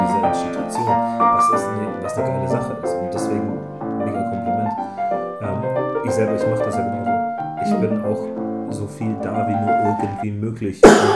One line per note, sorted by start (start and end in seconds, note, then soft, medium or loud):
0.10 0.23 A#5 medium
0.23 0.51 F2 medium
0.23 0.72 D5 medium
0.23 0.72 D#5 medium
0.23 0.75 G5 medium
0.56 0.74 F3 soft
0.56 0.74 A3 medium
0.56 0.74 D4 medium
0.75 0.88 A5 medium
0.87 1.16 A#2 medium
0.87 1.19 D5 medium
0.87 1.19 F5 medium
0.87 1.20 A#5 medium
1.20 1.38 F3 medium
1.20 1.38 A#3 medium
1.20 1.39 D4 medium
1.20 1.39 F5 medium
1.20 1.39 A#5 medium
1.20 1.37 D6 medium
1.39 1.53 D6 medium
1.53 1.81 G2 medium
1.53 2.02 G4 medium
1.53 2.02 B4 medium
1.53 2.05 D5 medium
1.86 2.04 F3 soft
1.86 2.04 B3 soft
1.86 2.04 D4 medium
2.05 2.18 D#5 medium
2.17 2.45 C3 medium
2.17 2.48 A#4 medium
2.17 2.48 C5 medium
2.17 2.50 E5 medium
2.50 2.68 G3 soft
2.50 2.69 A#3 soft
2.50 2.69 C4 soft
2.50 2.83 D5 medium
2.83 3.11 F2 medium
2.83 3.77 F4 soft
2.83 3.77 A4 soft
2.83 3.80 C5 medium
3.16 3.40 A1 medium
3.16 3.40 A2 medium
3.48 3.73 G1 medium
3.48 3.72 G2 medium
3.81 4.05 A1 medium
3.81 4.05 A2 medium
4.00 4.06 D5 medium
4.08 4.13 D#5 medium
4.14 4.41 A#2 medium
4.14 4.44 F5 medium
4.46 4.64 F3 soft
4.46 4.64 A#3 soft
4.46 4.65 D4 soft
4.46 4.65 F5 medium
4.66 4.78 A5 medium
4.78 5.06 G2 medium
4.78 4.97 G5 medium
4.98 5.10 F5 medium
5.11 5.29 F3 soft
5.11 5.29 B3 soft
5.11 5.29 G4 soft
5.11 5.43 D5 medium
5.44 5.71 C3 medium
5.44 5.63 D#5 medium
5.63 5.76 C5 medium
5.76 5.94 D#3 soft
5.76 5.94 C4 soft
5.76 5.94 G4 soft
5.76 5.95 D5 medium
5.95 6.08 A#4 medium
6.07 6.36 F2 medium
6.07 6.27 C5 medium
6.28 6.41 D#5 medium
6.41 6.59 D#3 soft
6.41 6.59 C4 soft
6.41 6.59 A4 soft
6.41 6.60 C5 medium
6.60 6.67 D5 medium
6.67 6.73 D#5 medium
6.73 7.01 A#2 medium
6.73 7.05 F5 medium
7.06 7.24 D3 soft
7.06 7.24 A#3 soft
7.06 7.25 A#4 soft
7.06 7.39 F5 medium
7.38 7.66 D#2 soft
7.38 7.58 G5 medium
7.57 7.71 F5 medium
7.71 7.89 D#3 soft
7.71 7.90 A#3 soft
7.71 7.90 A#4 soft
7.71 7.91 D#5 medium
7.90 8.03 D5 medium
8.03 8.30 F2 soft
8.03 8.31 A3 medium
8.03 9.01 C5 soft
8.36 8.61 A1 medium
8.36 8.61 A2 medium
8.68 8.93 G1 soft
8.68 8.93 G2 soft
9.01 9.25 A1 medium
9.01 9.25 A2 soft
9.20 9.27 D5 soft
9.27 9.34 D#5 soft
9.34 9.62 A#2 medium
9.34 9.54 F5 medium
9.54 9.67 G5 medium
9.67 9.85 D3 soft
9.67 9.85 A#3 soft
9.67 9.86 F4 soft
9.67 9.86 F5 medium
9.85 9.99 A5 medium
9.99 10.24 G2 soft
9.99 10.18 G5 medium
10.18 10.24 F5 medium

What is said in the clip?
dieser Institution, was, ist eine, was eine geile Sache ist. Und deswegen mega Kompliment. Ähm, ich selber, ich mache das ja genauso. Ich mhm. bin auch so viel da wie nur irgendwie möglich.